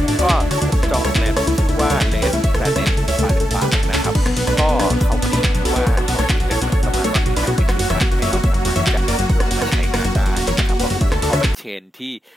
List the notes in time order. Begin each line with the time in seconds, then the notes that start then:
Already playing: D3 D4 E4 F#4 A4
0.08 A1 D4 D5, open hi-hat, ride
0.19 D2 C#4 F#4 D5, closed hi-hat
0.29 D4 F#4, kick, clap, closed hi-hat, ride
0.40 D2 A3 D4, closed hi-hat
0.51 D2 F#4 A4 C#5, open hi-hat, ride
0.62 D2 D4, closed hi-hat
0.72 A3 C#4 A4 C#5, kick, closed hi-hat, ride
0.83 C#2 A3 E4, cross-stick, clap, closed hi-hat
0.94 C#2 E4 A4, open hi-hat, ride
1.05 C#2 G3 A4 C#5, cross-stick, closed hi-hat
1.15 C#4 E4, kick, clap, closed hi-hat, ride
1.26 C#2 E4 A4, closed hi-hat
1.37 C#2 C#4 A4 C#5, cross-stick, open hi-hat, ride
1.47 C#2 A3 E4, closed hi-hat
1.58 C#4 A4 C#5, kick, closed hi-hat, ride
1.69 C#2 A3 E4, closed hi-hat
1.79 B1 E4 A4, cross-stick, open hi-hat, ride
1.90 C#2 G3 A4 C#5, closed hi-hat
2.01 C#4 E4, kick, clap, closed hi-hat, ride
2.11 C#2 E3 E4, closed hi-hat
2.22 C#2 C#4 G4 B4, open hi-hat, ride
2.33 C#2 A3 E4, closed hi-hat
2.44 A3 C#5 E5, kick, closed hi-hat, ride
2.54 C#2 A3 A4, cross-stick, closed hi-hat
2.65 C#2 A4, open hi-hat, ride
2.76 C#2 G3 C#5 E5, cross-stick, closed hi-hat
2.87 C#4 A4, kick, clap, closed hi-hat, ride
2.97 C#2 A4, closed hi-hat
3.08 C#2 C#4 C#5 E5, open hi-hat, ride
3.19 C#2 A3 A4, closed hi-hat
3.29 C#4 A4 C#5, kick, closed hi-hat, ride
3.40 C#2 A3 A4, closed hi-hat
3.51 B1 A4, open hi-hat, ride
3.61 C#2 G3 G4 B4, closed hi-hat
3.72 C#4 A4, kick, clap, closed hi-hat, ride
3.83 C#2 E3 A4, closed hi-hat
3.94 C#2 C#4 A4, clap, open hi-hat, ride
4.04 A1 A3 A4, closed hi-hat
4.15 B3 C#4 D4 B4, kick, closed hi-hat, crash
4.26 B1 B3, cross-stick, clap, closed hi-hat
4.36 B1 B3 B4, open hi-hat, ride
4.47 B1 A3 D4 B4, cross-stick, closed hi-hat
4.58 B3 D4, kick, clap, closed hi-hat
4.69 B1 B3 B4, closed hi-hat
4.79 B1 D4 E4 B4, cross-stick, open hi-hat, ride
4.90 B1 B3, closed hi-hat
5.01 D4 B4, kick, closed hi-hat
5.11 B1 B3, closed hi-hat
5.22 A1 B3 B4, open hi-hat, ride
5.33 B1 A3 D4 B4, closed hi-hat
5.44 B3 D4, kick, clap, closed hi-hat
5.54 B1 F#3 B3, closed hi-hat
5.65 B1 E4 F#4 A4, open hi-hat, ride
5.76 B1 B3, closed hi-hat
5.87 B3 A4 C#5, kick, closed hi-hat
5.97 B1 B3 F#4, cross-stick, closed hi-hat
6.08 B1 F#4 B4, open hi-hat, ride
6.19 B1 A3 A4 C#5, cross-stick, closed hi-hat
6.29 D4 F#4, kick, clap, closed hi-hat
6.40 B1 F#4 B4, closed hi-hat
6.51 B1 E4 A4 C#5, open hi-hat, ride
6.62 B1 B3 F#4, closed hi-hat
6.72 D4 A4 C#5, kick, closed hi-hat
6.83 B1 B3 F#4, closed hi-hat
6.94 A1 F#4 B4, open hi-hat, ride
7.04 B1 A3 A4 C#5, closed hi-hat
7.15 D4 F#4, kick, clap, closed hi-hat
7.26 B1 F#3 F#4, closed hi-hat
7.37 B1 D4 E4 B4, open hi-hat, ride
7.47 B1 B3 F#4, closed hi-hat
7.58 F#3 A#3 F#4 C#5 E5, kick, closed hi-hat
7.69 F#1 F#3 F#4, cross-stick, clap, closed hi-hat
7.79 F#1 F#4, open hi-hat, ride
7.90 F#1 E3 C#5 E5, cross-stick, closed hi-hat
8.01 A#3 F#4, kick, clap, closed hi-hat
8.11 F#1 F#4, closed hi-hat
8.22 F#1 A#3 C#5 E5, open hi-hat, ride
8.33 F#1 F#3 F#4, closed hi-hat
8.44 A#3 C#5 E5, kick, closed hi-hat
8.54 F#1 F#3 F#4, closed hi-hat
8.65 E1 F#4, open hi-hat, ride
8.76 F#1 E3 C#5 E5, closed hi-hat
8.86 A#3 F#4, kick, clap, closed hi-hat
8.97 F#1 C#3 F#4, closed hi-hat
9.08 F#1 A#3 A#4 D5, open hi-hat, ride
9.19 F#1 F#3 F#4, closed hi-hat
9.29 F#3 A#4 F#5, kick, closed hi-hat
9.40 F#1 F#3 F#4, cross-stick, closed hi-hat
9.51 F#1 F#4, open hi-hat, ride
9.62 F#1 E3 A#4 F#5, cross-stick, closed hi-hat
9.72 A#3 F#4, kick, clap, closed hi-hat
9.83 F#1 F#4, closed hi-hat
9.94 F#1 A#3 A#4 F#5, cross-stick, open hi-hat, ride
10.04 F#1 F#3 F#4, closed hi-hat
10.15 A#3 C#5 E5, kick, closed hi-hat
10.26 F#1 F#3 F#4, closed hi-hat
10.37 E1 F#4, open hi-hat, ride
10.47 F#1 E3 A#4 C#5, clap, closed hi-hat
10.58 A#3 F#4, kick, clap, closed hi-hat
10.69 F#1 C#3 F#4, closed hi-hat
10.80 E1 A#3 F#4 B4, open hi-hat, ride
10.90 F#1 F#3 F#4, open hi-hat
11.01 D3 D4 E4 F#4 A4 C#5 E5, kick, closed hi-hat
11.12 D2 D4 A4, cross-stick, clap, closed hi-hat
11.22 D2 A4 D5, open hi-hat, ride
11.33 D2 C#4 C#5 E5, cross-stick, closed hi-hat
11.44 F#4 A4, kick, clap, closed hi-hat